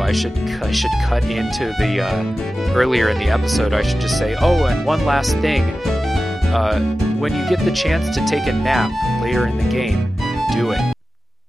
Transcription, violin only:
0.00 0.23 F#4 medium
0.82 0.94 A5 medium
0.93 1.10 G#5 medium
1.10 1.24 B4 soft
1.22 1.39 D5 medium
1.38 1.52 F#5 medium
1.51 1.67 G#5 medium
1.68 1.84 F#5 medium
1.83 1.97 E5 medium
1.98 2.12 D#5 medium
2.11 2.25 C#5 medium
2.26 2.42 E4 soft
2.40 2.55 G4 medium
2.55 2.70 B4 medium
2.68 2.84 C#5 medium
2.85 2.97 A4 medium
2.95 3.18 B4 medium
3.16 3.27 G4 medium
3.26 3.42 F#4 medium
3.42 3.49 B4 medium
3.71 3.84 C#5 medium
3.83 3.98 D5 medium
3.98 4.14 D#5 medium
4.12 4.29 E5 medium
4.30 4.43 F#5 medium
4.41 4.60 G5 loud
4.58 4.73 F#5 medium
4.72 4.86 E5 medium
4.87 5.02 D5 medium
5.00 5.16 C#5 medium
5.17 5.30 B4 medium
5.29 5.47 A4 medium
5.45 5.61 G#4 medium
5.60 5.74 G4 medium
5.75 5.89 B4 medium
5.88 6.06 E5 medium
6.04 6.18 G5 loud
6.17 6.44 F#5 medium
7.32 7.49 F#5 medium
7.48 7.62 E5 medium
7.60 7.76 D5 medium
7.77 7.90 C#5 medium
7.88 7.98 B4 medium
7.97 8.09 D5 medium
8.07 8.19 F#5 medium
8.17 8.32 A5 loud
8.32 8.48 G5 loud
8.47 8.61 F#5 medium
8.62 8.76 A5 medium
8.74 8.91 B5 loud
8.92 9.30 A5 medium
10.20 10.35 B5 loud
10.36 10.51 A5 loud
10.49 10.65 G#5 medium
10.66 10.81 F#5 loud
10.79 10.93 G#5 loud

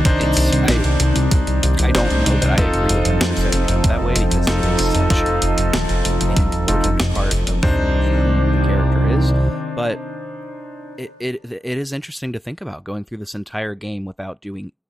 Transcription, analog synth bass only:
0.05 0.18 C2 loud
0.21 0.34 C2 medium
0.37 0.49 C2 medium
0.53 0.65 C2 medium
0.68 0.81 A#1 loud
0.84 0.97 C2 medium
1.00 1.12 C2 loud
1.16 1.28 C2 medium
1.31 1.44 C2 loud
1.47 1.60 C2 medium
1.63 1.76 C2 medium
1.79 1.92 C2 medium
1.95 2.07 G1 medium
2.10 2.23 C2 medium
2.26 2.39 C2 medium
2.42 2.55 C2 medium
2.58 2.70 F1 medium
2.74 2.86 F1 medium
2.90 3.02 F1 medium
3.05 3.18 F1 medium
3.21 3.34 F2 loud
3.37 3.49 F1 medium
3.53 3.65 F1 medium
3.68 3.81 F1 medium
3.84 3.97 F1 loud
4.00 4.13 F1 medium
4.16 4.28 F1 medium
4.31 4.44 F1 medium
4.47 4.60 F1 loud
4.63 4.76 F1 medium
4.79 4.91 F1 medium
4.95 5.07 F1 medium
5.10 5.23 F1 loud
5.26 5.39 F1 medium
5.42 5.55 F1 medium
5.58 5.70 F1 medium
5.74 5.86 D#1 medium
5.89 6.02 F1 medium
6.05 6.18 F1 medium
6.21 6.34 F1 medium
6.37 6.49 F1 loud
6.53 6.65 D#1 medium
6.68 6.81 F1 medium
6.84 6.97 F1 medium
7.00 7.12 F1 medium
7.16 7.28 F1 medium
7.31 7.44 F1 medium
7.47 7.60 F1 medium
7.63 9.48 C2 medium

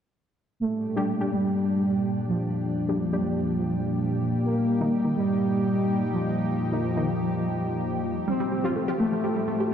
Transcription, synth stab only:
0.96 1.13 G3 medium
0.96 1.13 D4 medium
0.96 1.13 G4 loud
1.20 1.30 G3 medium
1.20 1.30 D4 medium
1.20 1.30 G4 medium
2.88 2.99 G3 medium
2.88 2.98 D4 medium
2.88 2.98 G4 medium
3.12 3.22 G3 medium
3.12 3.23 D4 medium
3.12 3.23 G4 medium
4.80 4.97 D#3 medium
4.80 4.97 A#3 medium
4.80 4.97 D#4 loud
5.04 5.14 D#3 medium
5.04 5.14 A#3 medium
5.04 5.14 D#4 medium
6.72 6.82 D#3 medium
6.72 6.82 A#3 medium
6.72 6.82 D#4 medium
6.96 7.06 D#3 medium
6.96 7.07 A#3 medium
6.96 7.07 D#4 medium
8.64 8.81 F3 medium
8.64 8.81 C4 medium
8.64 8.81 F4 loud
8.88 8.98 F3 medium
8.88 8.98 C4 medium
8.88 8.98 F4 medium

